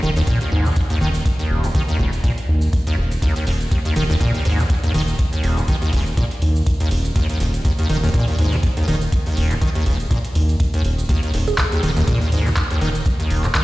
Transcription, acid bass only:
0.03 D#3
0.16 D#2
0.27 A#2
0.41 D#2
0.52 G#2
0.66 C#3
0.76 D#2
0.90 D#2
1.01 D#3
1.39 D#2
1.64 C#3
1.75 D#3
1.89 D#2
1.99 C#2
2.24 A#2
2.87 D#2
3.22 D#2
3.36 D#2
3.47 D#2
3.71 D#2
3.85 D#2
3.96 D#3
4.10 D#2
4.21 A#2
4.34 D#2
4.45 G#2
4.59 C#3
4.70 D#2
4.84 D#2
4.94 D#3
5.33 D#2
5.57 C#3
5.68 D#3
5.82 D#2
5.93 C#2
6.17 A#2
6.80 D#2
7.16 D#2
7.30 D#2
7.40 D#2
7.65 D#2
7.79 D#2
7.89 D#3
8.03 D#2
8.14 A#2
8.28 D#2
8.39 G#2
8.52 C#3
8.63 D#2
8.77 D#2
8.88 D#3
9.26 D#2
9.51 C#3
9.62 D#3
9.75 D#2
9.86 C#2
10.11 A#2
10.74 D#2
11.09 D#2
11.23 D#2
11.34 D#2
11.58 D#2
11.72 D#2
11.83 D#3
11.97 D#2
12.07 A#2
12.21 D#2
12.32 G#2
12.46 C#3
12.57 D#2
12.71 D#2
12.81 D#3
13.20 D#2
13.44 C#3
13.55 D#3

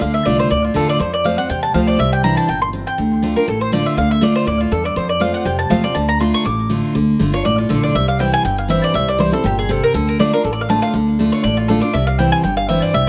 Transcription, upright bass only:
0.01 D2
0.26 C2
0.51 D2
0.75 E2
1.00 F2
1.49 E2
1.74 D2
1.99 C2
2.48 G1
2.98 D2
3.47 A1
3.97 D2
4.47 D2
4.71 E2
4.96 F2
5.45 F2
5.71 E2
5.95 D2
6.45 A1
6.95 D2
7.20 G1
7.45 A1
7.70 A#1
7.95 C2
8.44 G1
8.95 C2
9.44 G1
9.94 D2
10.44 A1
10.94 D2
11.44 A1
11.94 C2
12.44 G1
12.94 C2

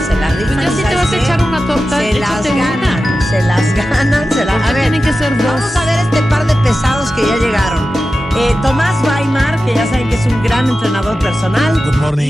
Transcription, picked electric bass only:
0.12 F#2
0.30 F#1
0.48 F#1
0.85 F#1
1.03 C#2
1.21 C#2
1.39 B1
2.12 B1
2.49 B1
2.68 B2
2.85 B1
3.04 B1
3.21 A1
3.76 A2
3.94 A1
4.13 A1
4.49 A1
4.67 E2
4.86 E2
5.04 A1
5.76 A1
6.14 A1
6.31 A2
6.49 A1
6.68 A1
6.86 F#1
7.41 F#2
7.59 F#1
7.77 F#1
8.13 F#1
8.31 C#2
8.49 C#2
8.68 A1
9.40 A1
9.79 A1
9.94 A2
10.12 A1
10.30 A1
10.48 A1
11.03 A1
11.21 A1
11.75 A1
11.93 E2

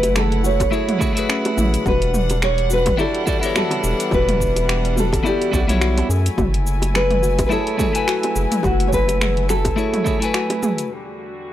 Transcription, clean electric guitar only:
Already playing: A3 E4 F#4 G#4 B4
0.71 A3 E4 F#4 G#4 C#5
0.99 A3 E4 F#4 G#4 C#5
1.13 A3 E4 F#4
1.18 G#4 B4
2.97 B3 E4 F#4 G4 D5
3.26 B3 E4 F#4 G4 D5
3.39 B3 E4 F#4
3.44 G4 C#5
5.23 B3 E4 F#4 G4 D5
5.52 B3 E4 F#4 G4 D5
5.67 G3 B3 E4 F#4 C#5
7.49 A3 E4 F#4 G#4 C#5
7.77 A3 E4 F#4 G#4 C#5
7.92 A3 E4 F#4
7.96 B4 G#5
9.76 A3 E4 F#4 G#4 C#5
10.04 A3 E4 F#4 G#4 C#5
10.19 A3 E4 F#4
10.23 B4 G#5

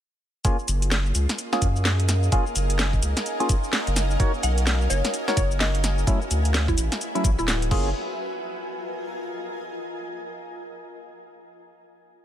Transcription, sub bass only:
0.68 F#1
1.15 C#2
1.62 F#2
2.56 F#1
3.02 C#2
3.87 F#1
4.43 B1
4.90 F#1
5.37 F#1
6.31 D2
6.77 A1
7.24 A1
7.39 D1
7.71 F#1

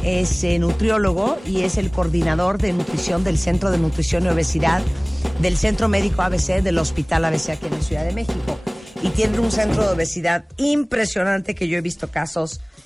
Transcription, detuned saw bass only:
Already playing: G#1
0.31 C#2
1.83 B1
3.16 A1
3.35 B1
4.12 C#2
4.68 A1
4.87 C#2
5.82 E2
6.01 G#1
6.39 C#2
7.92 B1
9.24 A1
9.43 B1

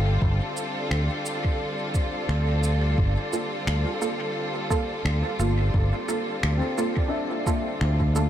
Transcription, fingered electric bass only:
Already playing: G1
0.22 G1
0.91 D2
2.29 D2
2.98 G1
3.67 D2
5.05 D2
5.39 G1
5.74 G1
6.43 D2
7.81 D2

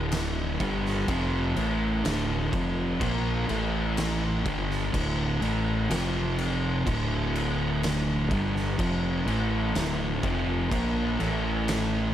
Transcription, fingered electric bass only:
Already playing: D1
0.60 G1
1.08 F1
1.57 A1
2.05 D1
2.53 F1
3.01 A#1
3.50 A1
4.45 G1
4.94 D1
5.41 A1
5.90 F1
6.87 D1
8.31 G1
8.79 F1
9.27 A1
9.75 D1
10.23 F1
10.71 A#1
11.21 A1

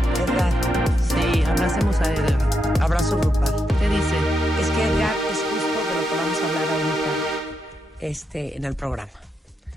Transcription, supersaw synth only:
Already playing: C4 D4 F4 A#4 D5
0.27 C4 D4 F4 A#4 C5
0.51 C4 D4 F4 A#4 G5
0.75 C4 D4 F4 A#4 G5
1.10 C4 D4 F4 A#4 D5
1.45 C4 D4 F4 A#4 G5
1.81 D#4 G#4 B4
2.16 D#4 G#4 A#4
2.40 D#4 G#4 F5
2.64 D#4 G#4 F5
2.99 D#4 G#4 D#5
3.34 D#4 G#4 D#5
3.70 D#4 G4 A#4

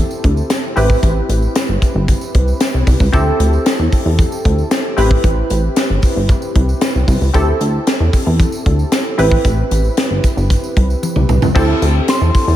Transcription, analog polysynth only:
Already playing: C4 E4 G4 A4
0.76 C4 E4 G4 B4
3.12 C4 E4 G4 A4
4.97 C4 E4 G4 B4
7.34 C4 E4 G4 A4
9.18 C4 E4 G4 B4
11.55 C4 E4 G4 A4

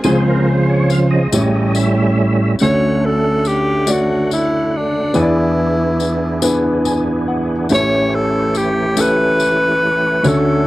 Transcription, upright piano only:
0.04 C#2 C#3 G#3 C4 C#4 F4 C5
1.32 A1 A2 A3 C#4 E4 G4 C#5
2.61 D2 D3 A3 C#4 D4 F#4 C#5
3.87 A3 D4 F#4 C#5 D5
5.14 E2 E3 B3 D4 E4 G#4 C#5
5.22 D5
6.42 B3 D4 E4 G#4 B4
6.86 G#5
7.28 F#5
7.70 A1 A2 A3 C#4 E4 G4 C#5
8.96 A3 C#4 E4 G4 A4
10.23 D2 D3 A3 C#4 D4 F#4 C#5

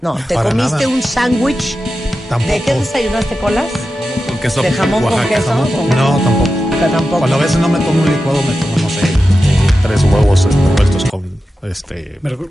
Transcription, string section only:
0.51 F#3 E4 A4
2.39 B3 D5
4.83 F#3 E4
6.72 E3 D4 G#4
9.15 A3 E4 F#4
11.04 B3 A4 D6

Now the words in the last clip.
No, te para comiste nada. un sándwich. Tampoco. ¿De qué desayunaste colas? Jamón con queso. De jamón con queso. Jamón con- con- No, tampoco. Que tampoco. Cuando a veces no me tomo un licuado, me tomo, no sé, eh, tres huevos revueltos con este